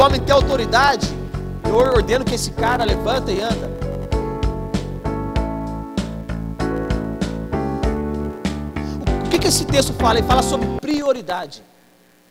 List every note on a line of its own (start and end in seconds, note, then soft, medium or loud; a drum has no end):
0.00 0.43 B3 medium
0.00 0.42 D4 medium
0.00 0.41 E4 medium
0.00 0.41 F#4 medium
0.00 0.39 G4 medium
0.00 0.43 A4 medium
0.10 0.32 E1 medium
0.10 floor tom medium
0.27 floor tom medium
0.40 0.85 F#1 medium
0.40 1.58 A3 medium
0.40 1.58 C#4 medium
0.40 1.58 E4 medium
0.40 1.58 F#4 medium
0.40 kick loud
0.40 crash medium
0.72 closed hi-hat medium
1.03 1.25 F#1 medium
1.03 snare loud
1.03 closed hi-hat medium
1.33 1.56 F#1 medium
1.33 closed hi-hat medium
1.64 1.87 F#1 loud
1.64 2.52 A3 medium
1.64 2.52 C#4 medium
1.64 2.52 E4 medium
1.64 2.53 A4 medium
1.64 closed hi-hat medium
1.95 2.18 F#1 medium
1.95 kick medium
1.95 closed hi-hat medium
2.26 2.49 F#1 medium
2.26 snare medium
2.26 closed hi-hat medium
2.57 2.80 E1 medium
2.57 2.86 A3 medium
2.57 2.86 C#4 medium
2.57 2.87 E4 medium
2.57 2.87 A4 medium
2.57 closed hi-hat medium
2.88 3.33 F#1 loud
2.88 4.05 A3 medium
2.88 4.05 C#4 medium
2.88 4.05 E4 medium
2.88 4.06 A4 medium
2.88 kick loud
2.88 closed hi-hat medium
3.20 closed hi-hat medium
3.50 3.73 F#1 medium
3.50 snare loud
3.50 closed hi-hat medium
3.81 4.03 F#1 medium
3.81 closed hi-hat medium
4.11 4.35 F#1 loud
4.11 5.00 A3 medium
4.11 5.00 C#4 medium
4.11 5.00 E4 medium
4.11 5.00 A4 medium
4.11 kick loud
4.11 closed hi-hat medium
4.43 4.65 F#1 medium
4.43 kick medium
4.43 closed hi-hat medium
4.74 4.96 F#1 medium
4.74 snare loud
4.74 closed hi-hat medium
5.04 5.27 G1 medium
5.04 5.34 A3 medium
5.04 5.34 C#4 medium
5.04 5.34 E4 medium
5.04 5.34 A4 medium
5.04 closed hi-hat medium
5.35 5.81 A1 loud
5.35 6.52 A3 medium
5.35 6.53 C#4 medium
5.35 6.53 E4 medium
5.35 6.53 A4 medium
5.35 kick loud
5.35 closed hi-hat medium
5.67 closed hi-hat medium
5.97 6.20 A1 loud
5.97 snare loud
5.97 closed hi-hat medium
6.29 6.51 A1 medium
6.29 closed hi-hat medium
6.59 6.82 A1 loud
6.59 7.47 A3 medium
6.59 7.47 C#4 medium
6.59 7.48 E4 medium
6.59 7.48 F#4 medium
6.59 closed hi-hat medium
6.90 7.13 A1 medium
6.90 kick medium
6.90 closed hi-hat medium
7.21 7.44 A1 loud
7.21 snare loud
7.21 closed hi-hat medium
7.52 7.75 C#2 medium
7.52 7.81 A3 medium
7.52 7.82 C#4 medium
7.52 7.82 E4 medium
7.52 7.82 G4 medium
7.52 open hi-hat medium
7.83 8.28 D2 loud
7.83 9.00 A3 medium
7.83 9.00 D4 medium
7.83 9.00 F#4 medium
7.83 9.00 A4 medium
7.83 kick loud
7.83 closed hi-hat medium
8.14 closed hi-hat medium
8.45 8.67 D2 loud
8.45 snare loud
8.45 closed hi-hat medium
8.76 8.98 D2 loud
8.76 closed hi-hat medium
9.06 9.29 G1 loud
9.06 9.94 B3 medium
9.06 9.95 D4 medium
9.06 9.95 F4 medium
9.06 9.95 G4 medium
9.06 kick loud
9.06 snare medium
9.24 snare medium
9.38 9.60 G1 medium
9.38 high tom medium
9.55 high tom medium
9.69 9.91 G1 loud
9.69 mid tom medium
9.86 mid tom medium
9.99 10.22 B1 medium
9.99 10.29 B3 medium
9.99 10.29 D4 medium
9.99 10.29 F4 medium
9.99 10.29 G4 medium
9.99 floor tom medium
10.17 floor tom medium
10.30 10.53 C2 loud
10.30 10.75 G3 medium
10.30 10.75 A#3 medium
10.30 10.76 C4 medium
10.30 10.76 F4 medium
10.30 10.76 G4 medium
10.30 kick loud
10.30 crash loud
10.61 10.79 C2 loud
10.61 closed hi-hat medium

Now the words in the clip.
homem tem autoridade, eu ordeno que esse cara levanta e anda. O que, que esse texto fala? Ele fala sobre prioridade.